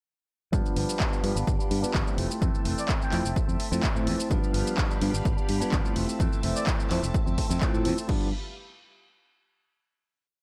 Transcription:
0.52 fingered electric bass G2, clean electric guitar F3 B3 D4, tine electric piano G3 B3 D4 F4 B4, string machine G4 F5 B5, kick, shaker
0.66 shaker
0.76 fingered electric bass G1, clean electric guitar F3 B3 D4, open hi-hat
0.89 shaker
1.00 clean electric guitar F3 B3 D4, kick, clap, shaker
1.13 shaker
1.23 fingered electric bass G2, clean electric guitar F3 B3 D4, tine electric piano G3 B3 D4 F4 B4, open hi-hat
1.35 fingered electric bass G1, clean electric guitar B3 D4, shaker
1.47 kick, shaker
1.59 clean electric guitar B3 D4, muted fingered electric bass stroke, shaker
1.71 fingered electric bass G2, open hi-hat
1.82 tine electric piano G3 B3 D4 F4 B4, clean electric guitar B3 D4, muted fingered electric bass stroke, shaker
1.94 fingered electric bass G1, clean electric guitar F3 B3 D4, kick, clap, shaker
2.06 tine electric piano A3 C4 E4 F4 C5, shaker
2.17 fingered electric bass F1, clean electric guitar E3 A3 C4, string machine E5 A5, open hi-hat
2.29 clean electric guitar A3 C4, shaker
2.41 fingered electric bass F2, clean electric guitar E3 A3 C4, tine electric piano A3 C4 E4 C5, kick, shaker
2.55 shaker
2.64 fingered electric bass F1, clean electric guitar E3 A3 C4, open hi-hat
2.78 trumpet section D5, shaker
2.88 clean electric guitar E3 A3 C4, kick, clap, shaker
3.01 trumpet section G5, shaker
3.12 fingered electric bass F2, clean electric guitar E3 A3 C4, tine electric piano A3 C4 E4 F4 C5, clap, open hi-hat
3.24 fingered electric bass F1, clean electric guitar A3 C4, shaker
3.36 kick, shaker
3.48 fingered electric bass F2, clean electric guitar A3 C4, shaker
3.60 open hi-hat
3.71 fingered electric bass F2, tine electric piano A3 C4 E4 F4 C5, clean electric guitar A3 C4, shaker
3.83 clean electric guitar E3 A3 C4, kick, clap, shaker
3.95 fingered electric bass A2, tine electric piano A3 C4 E4 C5, shaker
4.06 fingered electric bass F2, clean electric guitar E3 A3 C4, open hi-hat
4.18 clean electric guitar A3 C4, shaker
4.30 fingered electric bass G2, clean electric guitar F3 B3 D4, tine electric piano G3 B3 D4 F4 B4, string machine G4 F5 B5, kick, shaker
4.44 shaker
4.53 fingered electric bass G1, clean electric guitar F3 B3 D4, open hi-hat
4.67 shaker
4.77 clean electric guitar F3 B3 D4, kick, clap, shaker
4.91 shaker
5.00 fingered electric bass G2, clean electric guitar F3 B3 D4, tine electric piano G3 B3 D4 F4 B4, open hi-hat
5.13 fingered electric bass G1, clean electric guitar B3 D4, shaker
5.25 kick, shaker
5.37 clean electric guitar B3 D4, muted fingered electric bass stroke, shaker
5.49 fingered electric bass G2, open hi-hat
5.60 tine electric piano G3 B3 D4 F4 B4, clean electric guitar B3 D4, muted fingered electric bass stroke, shaker
5.72 fingered electric bass G1, clean electric guitar F3 B3 D4, kick, clap, shaker
5.84 tine electric piano A3 C4 E4 F4 C5, shaker
5.95 fingered electric bass F1, clean electric guitar E3 A3 C4, string machine E5 A5, open hi-hat
6.07 clean electric guitar A3 C4, shaker
6.19 fingered electric bass F2, clean electric guitar E3 A3 C4, tine electric piano A3 C4 E4 C5, kick, shaker
6.33 shaker
6.42 fingered electric bass F1, clean electric guitar E3 A3 C4, open hi-hat
6.56 trumpet section D5, shaker
6.67 clean electric guitar E3 A3 C4, kick, clap, shaker
6.80 shaker
6.90 fingered electric bass F2, clean electric guitar E3 A3 C4, tine electric piano A3 C4 E4 F4 C5, clap, open hi-hat
7.02 fingered electric bass F1, clean electric guitar A3 C4, shaker
7.14 kick, shaker
7.26 fingered electric bass F2, clean electric guitar A3 C4, shaker
7.38 kick, open hi-hat
7.49 fingered electric bass F2, clean electric guitar A3 C4, shaker
7.61 clean electric guitar E3 A3 C4, tine electric piano A3 C4 E4 F4 C5, kick, clap, shaker
7.73 fingered electric bass A2, tine electric piano A3 C4 E4 F4 C5, shaker
7.84 fingered electric bass F2, clean electric guitar E3 A3 C4, tine electric piano A3 C4 E4 F4 C5, open hi-hat
7.97 clean electric guitar A3 C4, shaker
8.08 fingered electric bass G2, clean electric guitar F3 B3 D4, tine electric piano G3 B3 D4 F4 B4, string machine G4 F5 B5, kick, crash

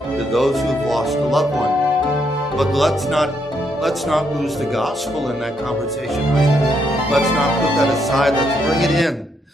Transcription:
0.04 double bass section C#2, harpsichord C#3, cello section C#3, bassoon C#4, viola section A4, violin section E5 G5
0.29 viola section A4, violin section E5 G5
0.53 double bass section C#2, cello section C#3, harpsichord C#3 A3 E4, bassoon E4, viola section A4, violin section E5 G5
0.79 viola section A4, violin section E5 G5
1.03 double bass section D2, cello section D3, harpsichord D3 A3 D4, bassoon D4, viola section A4, violin section D5 F5
1.28 viola section A4, violin section D5 F5
1.52 double bass section D2, harpsichord D3, cello section D3, bassoon F#4, viola section C5, violin section D5 A5
1.78 viola section C5, violin section D5 A5
2.02 double bass section D2, cello section D3, harpsichord D3 A3 C4 D4, bassoon A4, viola section C5, violin section D5 A5
2.28 viola section C5, violin section D5 A5
2.52 double bass section G1, harpsichord G2 A#3 D4, cello section G2, bassoon G4, viola section A#4, violin section D5 G5
2.78 viola section A#4, violin section D5 G5
3.01 double bass section F1, harpsichord F2, cello section F2, bassoon D4, viola section A4, violin section D5 A5
3.27 viola section A4, violin section D5 A5
3.51 double bass section F1, cello section F2, harpsichord F2 A3 D4, bassoon E4, viola section A4, violin section D5 A5
3.77 bassoon D4, viola section A4, violin section D5 A5
3.91 bassoon C4
4.02 double bass section G1, cello section G2, harpsichord G2 A#3 D4, bassoon A#3, viola section A#4, violin section D5 G5
4.16 bassoon A3
4.28 viola section A#4, violin section D5 G5
4.43 bassoon G3
4.54 double bass section A1, cello section A2, harpsichord A2, bassoon F3, viola section A4, violin section D5 F5
4.79 viola section A4, violin section D5 F5
5.06 double bass section A1, cello section A2, harpsichord A2 A3 D4, viola section A4, violin section D5 F5
5.31 viola section A4, violin section D5 F5
5.58 double bass section A1, cello section A2, harpsichord A2 A3 C#4 E4, viola section A4, violin section C#5 E5
5.84 viola section A4, violin section C#5 E5
6.05 harpsichord A3 D4 F4, viola section A3, violin section D5
6.09 double bass section D2, cello section D3, harpsichord D3, bassoon F3, violin section F5
6.34 bassoon G3, violin section E5 G5
6.46 bassoon A3, violin section F5 A5
6.59 double bass section C2, cello section C3, harpsichord C3, viola section A3, bassoon A3, violin section F5 A5
6.72 bassoon A#3, violin section G5 A#5
6.97 bassoon C4, violin section A5 C6
7.09 double bass section A#1, cello section A#2, harpsichord A#2, viola section A3, bassoon D4, violin section A5 D6
7.22 bassoon C4, violin section A5 C6
7.34 viola section A#3
7.46 bassoon A#3, violin section G5 A#5
7.54 harpsichord A3 C#4 G4
7.59 double bass section A1, cello section A2, harpsichord A2, bassoon A3, viola section C#4, violin section E5 A5
7.84 bassoon F3, violin section D5 F5
7.96 bassoon G3, violin section E5 G5
8.08 double bass section C#2, cello section C#3, harpsichord C#3, bassoon A3, viola section C#4, violin section E5 A5
8.33 bassoon A#3, violin section G5 A#5
8.46 bassoon A3, violin section F5 A5
8.54 cello section D2, harpsichord A3 D4 F4, violin section E5
8.58 double bass section D2, harpsichord D2, bassoon G3, viola section D4, violin section G5
8.82 bassoon F3, violin section D5 F5

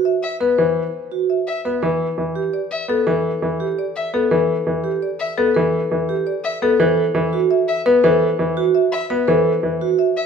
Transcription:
Already playing: vibraphone F#4
0.05 marimba E5
0.23 violin E5
0.40 grand piano B3, marimba B4
0.58 grand piano E3, marimba C5
1.11 vibraphone F#4
1.30 marimba E5
1.47 violin E5
1.65 grand piano B3, marimba B4
1.82 grand piano E3, marimba B4
2.18 grand piano E3
2.35 vibraphone G4
2.54 marimba D5
2.71 violin E5
2.88 grand piano B3, marimba A4
3.07 grand piano E3, marimba B4
3.42 grand piano E3
3.60 vibraphone G4
3.79 marimba D5
3.96 violin E5
4.14 grand piano B3, marimba A4
4.31 grand piano E3, marimba B4
4.67 grand piano E3
4.84 vibraphone G4
5.02 marimba D5
5.20 violin E5
5.38 grand piano B3, marimba A4
5.55 grand piano E3, marimba B4
5.91 grand piano E3
6.09 vibraphone G4
6.27 marimba D5
6.44 violin E5
6.62 grand piano B3, marimba A4
6.80 grand piano E3, vibraphone A4, marimba C5
7.15 grand piano E3
7.33 vibraphone F#4
7.51 marimba E5
7.68 violin E5
7.86 grand piano B3, marimba B4
8.04 grand piano E3, vibraphone A4, marimba C5
8.39 grand piano E3
8.57 vibraphone F#4
8.75 marimba E5
8.92 violin E5
9.10 grand piano B3, marimba B4
9.28 grand piano E3, vibraphone A4, marimba C5
9.63 grand piano E3
9.81 vibraphone F#4
9.99 marimba E5
10.17 violin E5

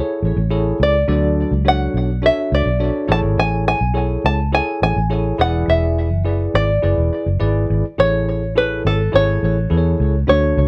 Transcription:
Already playing: tine electric piano E4 G#4 A4, five-string banjo C#5
0.00 tine electric piano C#5
0.22 fingered electric bass A1
0.37 fingered electric bass A1
0.50 tine electric piano E4 G#4 A4 C#5
0.80 fingered electric bass C#2, five-string banjo D5
1.08 fingered electric bass D2, tine electric piano F#3 D4 F#4 A4 D5
1.51 fingered electric bass C#2
1.65 tine electric piano D4 F#4 A4 C#5, five-string banjo F#5
1.94 fingered electric bass B1
2.22 tine electric piano D4 F#4 A4 C#5, five-string banjo E5
2.52 fingered electric bass C#2, five-string banjo D5
2.66 fingered electric bass B1
2.80 tine electric piano D4 F#4 A4 C#5
3.08 fingered electric bass A1, tine electric piano A2 E4 G#4 A4 C#5
3.12 five-string banjo A5
3.23 fingered electric bass G#1
3.38 fingered electric bass A1, five-string banjo G#5
3.68 five-string banjo G#5
3.81 fingered electric bass B1
3.94 tine electric piano E4 G#4 A4 C#5
4.24 fingered electric bass C#2, five-string banjo A5
4.52 tine electric piano E4 G#4 A4 C#5, five-string banjo G#5
4.82 fingered electric bass A1, five-string banjo G#5
4.96 fingered electric bass A1
5.10 tine electric piano E4 G#4 A4 C#5
5.38 fingered electric bass E1, tine electric piano E3 E4 G#4 B4 D5, five-string banjo F#5
5.68 fingered electric bass E1, five-string banjo E5
6.11 fingered electric bass F#1
6.25 tine electric piano E4 G#4 B4 D5
6.54 fingered electric bass G#1, five-string banjo D5
6.82 fingered electric bass F#1, tine electric piano E4 G#4 B4 D5
6.98 fingered electric bass E1
7.26 fingered electric bass F#1
7.40 fingered electric bass G#1, tine electric piano E4 G#4 B4 D5
7.70 fingered electric bass G#1
7.98 fingered electric bass A1, tine electric piano A2 E4 G#4 A4 C#5, five-string banjo C#5
8.55 tine electric piano E4 G#4 A4 C#5, five-string banjo B4
8.85 fingered electric bass G#1, five-string banjo A4
9.12 fingered electric bass G#1, tine electric piano E4 G#4 A4 C#5, five-string banjo C#5
9.43 fingered electric bass A1
9.70 fingered electric bass E2, tine electric piano E4 G#4 A4 B4
9.77 tine electric piano C#5
10.00 fingered electric bass C#2
10.27 fingered electric bass D2, tine electric piano D3 D4 F#4 A4 C#5, five-string banjo C#5
10.57 fingered electric bass C#2

